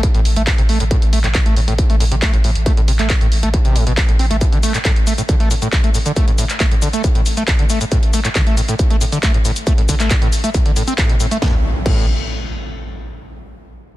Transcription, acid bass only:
0.03 A2
0.15 A2
0.36 A3
0.47 A2
0.58 C3
0.69 A3
0.80 A2
0.91 A2
1.13 A3
1.24 A2
1.35 C3
1.46 A3
1.56 A2
1.68 A2
1.90 A3
2.00 A2
2.12 C3
2.22 A3
2.34 A2
2.44 A2
2.66 A3
2.77 A2
2.88 C3
2.99 A3
3.10 A2
3.21 A2
3.43 A3
3.54 A2
3.65 C3
3.76 A2
3.87 B2
4.09 A2
4.19 C4
4.31 A3
4.41 A2
4.52 D3
4.63 A3
4.74 A2
4.85 A2
5.07 A3
5.18 A2
5.29 D3
5.40 A3
5.51 A2
5.62 A2
5.84 A3
5.94 A2
6.06 D3
6.16 A3
6.28 A2
6.38 A2
6.60 A3
6.71 A2
6.82 D3
6.93 A3
7.04 A2
7.15 A2
7.37 A3
7.48 A2
7.59 D3
7.70 A3
7.81 A2
7.92 A2
8.14 A3
8.25 A2
8.35 D3
8.47 A3
8.57 A2
8.69 A2
8.90 A3
9.01 A2
9.12 D3
9.23 A3
9.34 A2
9.45 A2
9.67 A3
9.78 A2
9.89 D3
10.00 A3
10.11 A2
10.22 A2
10.44 A3
10.54 A2
10.66 D3
10.76 A2
10.87 C4
10.98 A2
11.09 C3
11.20 A2
11.31 A3
11.42 A2
11.86 A2

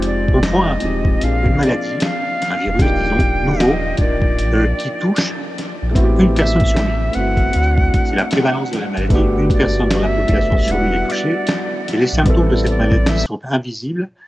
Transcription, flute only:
0.06 D5
0.45 D#5
1.24 F5
1.64 D5
2.02 F5
2.82 G5
3.60 D#5
4.00 D5
6.36 E5
7.15 F#5
9.53 D5
9.93 E5
10.72 F#5
11.12 D5
12.69 D5
13.09 E5

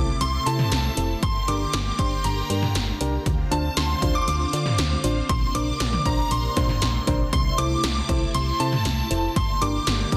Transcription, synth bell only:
0.21 C6
0.46 A5
1.23 C6
1.48 D6
1.74 D6
1.99 C6
2.25 A#5
3.51 A5
3.77 C6
4.15 C6 D6
4.22 D6
4.28 D6
5.29 C6
5.55 D6
6.06 A#5
6.31 C6
7.33 C6
7.58 D6
8.35 C6
8.60 A5
9.36 C6
9.61 D6

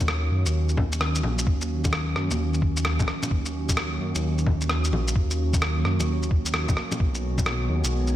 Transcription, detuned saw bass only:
Already playing: D#2
0.31 F#2
0.46 D#2
1.24 A#1
1.47 D#2
2.16 F#2
2.31 D#2
3.31 D#2
4.00 F#2
4.15 D#2
4.93 A#1
5.16 D#2
5.85 F#2
5.99 D#2
7.00 B1
7.69 D#2
7.84 B1

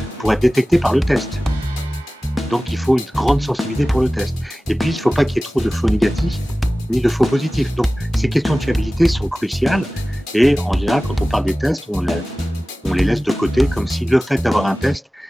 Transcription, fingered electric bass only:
0.25 G1
0.72 F1
0.86 F2
1.32 G1
1.46 D2
1.63 C#2
1.77 D2
2.24 D2
2.68 E2
3.15 D2
3.28 D3
3.76 D2
3.90 E2
4.06 D#2
4.20 E1
4.67 E1
5.12 F1
5.58 E1
5.73 E2
6.03 A#1
6.18 C2
6.33 G1
6.49 G#1
6.62 A1
6.93 A1
7.54 B1
8.01 A1
8.14 A2
8.45 C2
8.61 C2
8.75 D#1
8.92 E1
9.05 F1
9.53 F1
9.96 G1
10.43 F1
10.57 F2
11.04 G1
11.18 D2
11.34 C#2
11.48 D2
11.95 D2
12.39 E2
12.85 D2
12.99 D3
13.46 D2
13.60 E2
13.77 D#2
13.90 E2
14.38 E2
14.82 F2

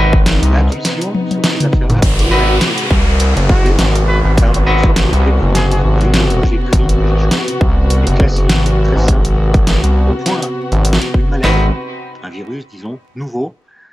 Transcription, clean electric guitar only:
Already playing: C4 D#4 F#4 B4
2.31 C4 D#4 F#4 B4
4.67 C4 D#4 F#4 B4
11.43 C4 D#4 F#4 B4

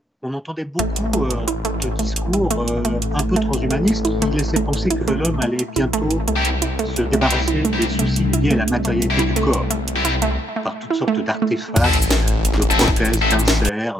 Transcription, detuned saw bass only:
0.79 A1
2.16 A1
3.53 A1
4.91 A#1
5.76 A#1
5.93 A1
6.28 C2
7.65 C2
9.02 C2
11.76 A1
13.13 A1

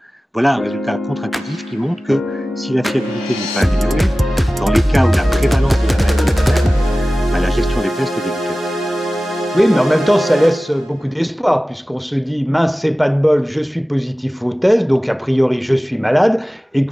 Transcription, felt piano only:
0.56 G#3 C4 D#4 F4
0.60 C5
2.08 G#3 C4 C#4 F4
2.12 A#4
2.84 G#3 C#4 D#4 F4
2.88 C5
3.60 G#3 C4 D#4 F4 C5
5.12 G#3 C#4 F4
5.16 A#4
5.88 G#3 C#4 D#4 F4
5.92 C5
6.63 G#3 C4 D#4
6.68 F4 C5

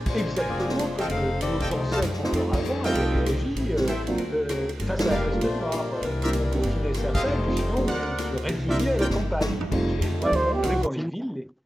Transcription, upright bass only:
Already playing: A#1
0.46 F1
1.08 F1
1.71 C2
2.01 F#2
2.33 F2
2.94 C2
3.44 G#1
3.55 A1
4.18 D2
4.79 G1
5.10 F1
5.40 A#1
6.02 C2
6.64 G1
7.25 F1
7.87 D2
8.47 C2
9.09 G1
9.50 A#1
9.59 G1
9.71 F1
10.01 F2
10.32 D2
10.63 C2

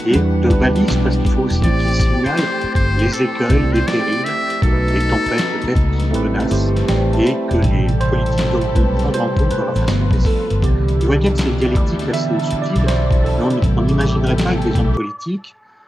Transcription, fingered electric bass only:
0.15 E2
0.51 D2
0.91 B1
1.51 E1
1.63 A1
2.26 muted fingered electric bass stroke
2.64 muted fingered electric bass stroke
2.76 G1
3.51 C2
4.63 B1
5.26 muted fingered electric bass stroke
5.64 muted fingered electric bass stroke
5.77 C#2
6.14 A1
6.51 G1
6.89 A1
7.51 E1
7.64 A1
8.76 B1
9.52 muted fingered electric bass stroke
9.76 A1
9.89 G1
10.12 B1
10.51 G1
10.64 C2
11.76 D2
12.52 muted fingered electric bass stroke
12.76 B1
13.63 A1
14.77 B1

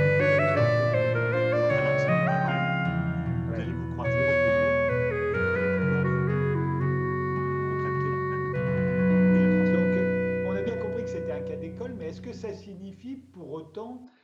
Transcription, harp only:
Already playing: G2 D3
0.19 D4 F#4
0.57 A#2
0.95 A3
1.32 D4 F4
1.70 C#2
2.08 F3
2.46 C4 F4
2.85 E2
3.26 B2
3.64 B3
4.05 B2
4.47 G#3
4.90 B2
5.34 F#2
5.82 C#3
6.30 B3
6.81 C#3
7.36 G#3
7.94 C#3
8.55 B1
8.66 F#2
8.77 F#3
8.88 B3
8.99 C#4
9.10 D#4

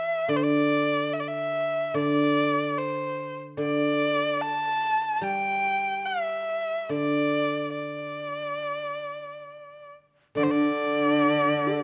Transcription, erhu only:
Already playing: E5
0.29 D5
0.36 C5
0.44 D5
1.13 E5
1.20 D5
1.28 E5
1.95 D5
2.78 C5
3.59 D5
4.41 A5
5.16 A5
5.23 G5
6.06 E5
6.90 D5
7.74 D5
10.37 D5
10.43 C5
10.52 D5

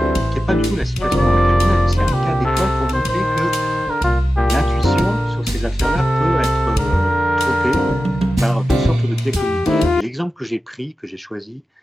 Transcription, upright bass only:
Already playing: D2
0.16 A1
0.81 B1
0.96 F#1
1.12 F1
2.09 C2
3.05 A#1
3.87 muted upright bass stroke
4.01 C2
4.83 F#2
4.99 A#1
5.47 F#1
5.95 C2
6.92 F2
7.73 F#2
7.89 C2
8.37 C3
8.85 A#2
9.34 F2
9.67 muted upright bass stroke
9.82 D#2

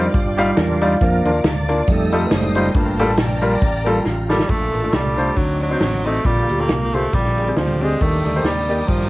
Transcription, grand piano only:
0.38 G3 D#4 F4 F5
0.82 G3 D#4 F4 D5
1.25 A#3 D4 F4 D5
1.69 A#3 D4 F4 D5
2.12 G3 D#4 F4 A4
2.56 G3 D#4 F4 C5
2.75 G2
2.99 G3 A#3 F4 A4
3.42 G3 A#3 F4 A#4
3.86 G3 A#3 F4 A4
4.29 G3 A#3 F4 A4
4.49 A#2
4.73 F4 A#4
4.82 A3 D4 F4 A4
5.17 A3 D4 F4 C5
5.37 D3
5.61 F#4 D5
5.70 C4 D#4 F#4 C5
6.06 C4 D#4 F#4 D#5
6.25 A#2
6.51 G4 D5
6.60 A#3 F4 G4 A4
6.94 A#3 F4 G4 C5
7.14 A#2
7.38 G#4 D5
7.48 C4 G4 G#4 D5
7.82 C4 G4 G#4 D5
8.01 D#3
8.26 G4 D5
8.36 A#3 D#4 G4 C5
8.69 A#3 D#4 G4 D5

